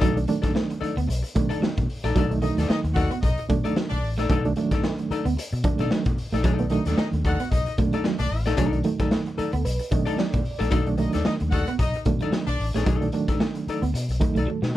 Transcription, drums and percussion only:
0.02 kick medium
0.02 closed hi-hat medium
0.17 closed hi-hat medium
0.28 closed hi-hat medium
0.43 kick medium
0.43 snare soft
0.43 closed hi-hat medium
0.56 snare loud
0.70 closed hi-hat medium
0.83 closed hi-hat medium
0.97 closed hi-hat medium
1.10 closed hi-hat medium
1.24 closed hi-hat medium
1.35 kick medium
1.35 closed hi-hat medium
1.51 closed hi-hat medium
1.63 snare loud
1.77 kick medium
1.77 closed hi-hat soft
1.89 open hi-hat medium
2.04 snare soft
2.04 closed hi-hat soft
2.16 kick loud
2.16 closed hi-hat medium
2.31 closed hi-hat soft
2.42 closed hi-hat medium
2.58 snare soft
2.58 closed hi-hat medium
2.70 snare loud
2.85 closed hi-hat medium
2.96 kick loud
2.96 closed hi-hat medium
3.11 closed hi-hat soft
3.23 kick medium
3.23 closed hi-hat medium
3.38 closed hi-hat medium
3.49 kick loud
3.49 closed hi-hat medium
3.65 closed hi-hat medium
3.76 snare loud
3.91 closed hi-hat soft
4.04 open hi-hat medium
4.18 snare soft
4.18 closed hi-hat medium
4.29 kick loud
4.29 closed hi-hat medium
4.45 closed hi-hat soft
4.56 closed hi-hat medium
4.71 kick medium
4.71 snare soft
4.71 closed hi-hat medium
4.84 snare loud
4.98 closed hi-hat soft
5.11 closed hi-hat medium
5.25 closed hi-hat medium
5.38 closed hi-hat medium
5.52 closed hi-hat soft
5.64 kick loud
5.64 closed hi-hat medium
5.79 closed hi-hat medium
5.91 snare medium
6.05 kick loud
6.05 closed hi-hat soft
6.18 open hi-hat medium
6.33 snare soft
6.33 closed hi-hat soft
6.44 kick loud
6.44 closed hi-hat medium
6.59 closed hi-hat soft
6.70 closed hi-hat medium
6.85 snare soft
6.85 closed hi-hat medium
6.98 snare loud
7.13 closed hi-hat soft
7.25 kick loud
7.25 closed hi-hat medium
7.40 closed hi-hat medium
7.52 kick medium
7.52 closed hi-hat medium
7.66 closed hi-hat medium
7.78 kick loud
7.78 closed hi-hat medium
7.93 closed hi-hat medium
8.04 snare medium
8.18 closed hi-hat soft
8.31 open hi-hat medium
8.46 snare soft
8.46 closed hi-hat medium
8.57 kick loud
8.57 closed hi-hat medium
8.73 closed hi-hat soft
8.84 closed hi-hat medium
8.99 kick medium
8.99 snare soft
8.99 closed hi-hat medium
9.11 snare loud
9.26 closed hi-hat soft
9.39 closed hi-hat medium
9.52 closed hi-hat medium
9.65 closed hi-hat medium
9.79 closed hi-hat medium
9.91 kick loud
9.91 closed hi-hat medium
10.06 closed hi-hat medium
10.19 snare loud
10.33 kick medium
10.33 closed hi-hat soft
10.45 open hi-hat medium
10.60 snare soft
10.60 closed hi-hat soft
10.71 kick loud
10.71 closed hi-hat medium
10.86 closed hi-hat medium
10.98 closed hi-hat medium
11.12 snare soft
11.12 closed hi-hat medium
11.25 snare loud
11.40 closed hi-hat medium
11.52 kick medium
11.52 closed hi-hat medium
11.67 closed hi-hat medium
11.79 kick medium
11.79 closed hi-hat medium
11.93 closed hi-hat medium
12.05 kick loud
12.05 closed hi-hat medium
12.20 closed hi-hat medium
12.32 snare medium
12.47 closed hi-hat soft
12.60 open hi-hat medium
12.75 snare soft
12.75 closed hi-hat soft
12.86 kick loud
12.86 closed hi-hat medium
13.02 closed hi-hat soft
13.12 closed hi-hat medium
13.28 kick medium
13.28 snare soft
13.28 closed hi-hat medium
13.40 snare loud
13.55 closed hi-hat medium
13.68 closed hi-hat medium
13.82 closed hi-hat medium
13.95 closed hi-hat medium
14.09 closed hi-hat medium
14.21 kick loud
14.21 closed hi-hat medium
14.36 closed hi-hat medium
14.63 snare medium

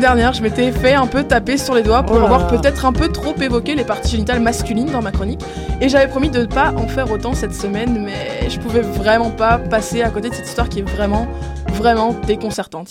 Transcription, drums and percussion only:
0.07 closed hi-hat medium
0.21 kick loud
0.21 closed hi-hat medium
0.47 closed hi-hat medium
0.47 low conga medium
0.62 closed hi-hat medium
0.75 kick loud
0.75 closed hi-hat medium
0.75 high conga medium
0.90 high conga medium
1.02 cross-stick medium
1.02 closed hi-hat medium
1.16 closed hi-hat medium
1.16 high conga medium
1.29 kick medium
1.29 closed hi-hat medium
1.57 closed hi-hat medium
1.57 low conga medium
1.71 cross-stick medium
1.71 closed hi-hat medium
1.85 kick loud
1.85 closed hi-hat medium
2.00 high conga medium
2.12 cross-stick medium
2.12 closed hi-hat medium
2.27 closed hi-hat medium
2.40 kick medium
2.40 closed hi-hat medium
2.67 closed hi-hat medium
2.67 low conga medium
2.82 closed hi-hat medium
2.95 kick loud
2.95 closed hi-hat medium
2.95 high conga medium
3.10 high conga medium
3.23 cross-stick medium
3.23 closed hi-hat medium
3.37 closed hi-hat medium
3.37 high conga medium
3.50 kick medium
3.50 closed hi-hat medium
3.77 closed hi-hat medium
3.77 low conga medium
3.91 cross-stick medium
3.91 closed hi-hat medium
4.05 kick loud
4.05 closed hi-hat medium
4.18 high conga medium
4.32 cross-stick medium
4.32 closed hi-hat medium
4.32 high conga medium
4.47 closed hi-hat medium
4.47 low conga medium
4.59 kick medium
4.59 closed hi-hat medium
4.87 cross-stick medium
4.87 closed hi-hat medium
4.87 low conga medium
5.01 closed hi-hat medium
5.14 kick loud
5.14 cross-stick medium
5.14 closed hi-hat medium
5.14 high conga medium
5.29 high conga medium
5.41 cross-stick medium
5.41 closed hi-hat medium
5.56 closed hi-hat medium
5.56 high conga medium
5.69 kick medium
5.69 closed hi-hat medium
5.96 closed hi-hat medium
5.96 low conga medium
6.10 closed hi-hat medium
6.23 kick loud
6.23 closed hi-hat medium
6.37 high conga medium
6.51 cross-stick medium
6.51 closed hi-hat medium
6.65 closed hi-hat medium
6.78 kick medium
6.78 closed hi-hat medium
7.06 closed hi-hat medium
7.06 low conga medium
7.20 closed hi-hat medium
7.32 kick loud
7.32 closed hi-hat medium
7.32 high conga medium
7.47 high conga medium
7.59 cross-stick medium
7.59 closed hi-hat medium
7.74 closed hi-hat medium
7.74 high conga medium
7.87 kick medium
7.87 closed hi-hat medium
8.15 closed hi-hat medium
8.15 low conga medium
8.28 cross-stick medium
8.28 closed hi-hat medium
8.41 kick loud
8.41 closed hi-hat medium
8.56 high conga medium
8.69 cross-stick medium
8.69 closed hi-hat medium
8.83 closed hi-hat medium
8.96 kick medium
8.96 closed hi-hat medium
9.23 closed hi-hat medium
9.23 low conga medium
9.37 closed hi-hat medium
9.51 kick loud
9.51 closed hi-hat medium
9.51 high conga medium
9.65 high conga medium
9.78 cross-stick medium
9.78 closed hi-hat medium
9.92 closed hi-hat medium
9.92 high conga medium
10.05 kick medium
10.05 closed hi-hat medium
10.31 closed hi-hat medium
10.31 low conga medium
10.46 cross-stick medium
10.46 closed hi-hat medium
10.59 kick loud
10.59 closed hi-hat medium
10.73 high conga medium
10.87 cross-stick medium
10.87 closed hi-hat medium
11.01 closed hi-hat medium
11.14 kick medium
11.14 closed hi-hat medium
11.41 closed hi-hat medium
11.41 low conga medium
11.56 closed hi-hat medium
11.68 kick loud
11.68 closed hi-hat medium
11.68 high conga medium
11.83 high conga medium
11.96 cross-stick medium
11.96 closed hi-hat medium
12.09 closed hi-hat medium
12.09 high conga medium
12.23 kick medium
12.23 closed hi-hat medium
12.51 closed hi-hat medium
12.51 low conga medium

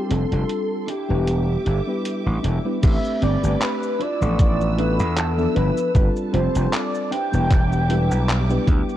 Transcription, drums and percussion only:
0.11 closed hi-hat medium
0.32 closed hi-hat soft
0.49 closed hi-hat medium
0.88 closed hi-hat medium
1.27 closed hi-hat medium
1.66 closed hi-hat medium
2.05 closed hi-hat medium
2.44 closed hi-hat medium
2.83 kick loud
2.83 closed hi-hat medium
2.83 crash loud
2.83 cabasa medium
3.05 cabasa soft
3.22 closed hi-hat medium
3.44 cabasa medium
3.61 clap loud
3.61 closed hi-hat medium
3.61 cabasa soft
3.83 cabasa soft
4.01 closed hi-hat medium
4.22 cabasa medium
4.39 kick loud
4.39 closed hi-hat medium
4.39 cabasa soft
4.61 cabasa soft
4.78 closed hi-hat medium
5.00 cabasa medium
5.17 clap loud
5.17 closed hi-hat medium
5.17 cabasa soft
5.39 cabasa soft
5.56 closed hi-hat medium
5.78 cabasa medium
5.95 kick loud
5.95 closed hi-hat medium
5.95 cabasa soft
6.16 cabasa soft
6.34 closed hi-hat medium
6.55 closed hi-hat soft
6.55 cabasa medium
6.73 clap loud
6.73 closed hi-hat medium
6.73 cabasa soft
6.95 cabasa soft
7.12 closed hi-hat medium
7.34 cabasa medium
7.51 kick loud
7.51 clap medium
7.51 closed hi-hat medium
7.51 cabasa soft
7.73 cabasa soft
7.90 closed hi-hat medium
8.11 cabasa medium
8.29 clap loud
8.29 closed hi-hat medium
8.29 cabasa soft
8.50 cabasa soft
8.67 kick loud
8.67 closed hi-hat medium
8.89 cabasa soft

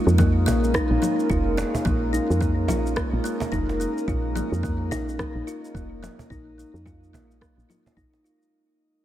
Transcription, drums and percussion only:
0.08 shaker soft
0.19 kick loud
0.19 low conga medium
0.19 shaker soft
0.48 cajon bass medium
0.48 shaker medium
0.64 shaker soft
0.74 kick medium
0.74 cross-stick medium
0.74 shaker soft
1.02 low conga medium
1.02 shaker medium
1.20 shaker soft
1.30 kick medium
1.30 shaker soft
1.58 cajon slap medium
1.58 shaker medium
1.74 cajon bass medium
1.74 shaker soft
1.86 kick loud
1.86 low conga medium
1.86 shaker soft
2.14 shaker medium
2.31 shaker soft
2.41 kick loud
2.41 shaker soft
2.68 cajon bass medium
2.68 cajon slap medium
2.68 low conga medium
2.68 shaker medium
2.86 shaker soft
2.97 kick loud
2.97 cross-stick medium
2.97 shaker soft
3.25 shaker medium
3.40 cajon bass medium
3.40 cajon slap medium
3.40 shaker soft
3.52 kick medium
3.52 low conga medium
3.52 shaker soft
3.69 cajon slap medium
3.81 shaker medium
3.98 shaker soft
4.08 kick loud
4.08 shaker soft
4.36 low conga medium
4.36 shaker medium
4.53 shaker soft
4.63 kick loud
4.63 shaker soft
4.92 cajon bass medium
4.92 shaker medium
5.09 shaker soft
5.19 kick loud
5.19 cross-stick medium
5.19 low conga medium
5.19 shaker soft
5.48 shaker medium
5.65 shaker soft
5.75 kick medium
5.75 shaker soft
6.03 cajon slap medium
6.03 low conga medium
6.03 shaker medium
6.19 cajon bass medium
6.19 shaker soft
6.30 kick loud
6.30 shaker soft
6.59 shaker medium
6.76 shaker soft
6.86 kick loud
6.86 low conga medium
6.86 shaker soft
7.04 shaker soft
7.14 cajon bass medium
7.14 cajon slap medium
7.14 shaker medium
7.31 shaker soft
7.42 kick medium
7.42 cross-stick medium
7.42 shaker soft
7.59 shaker soft
7.70 low conga medium
7.70 shaker medium
7.86 cajon bass medium
7.86 cajon slap medium
7.86 shaker soft
7.97 kick medium
7.97 shaker soft
8.13 cajon slap medium
8.26 shaker medium
8.42 shaker soft

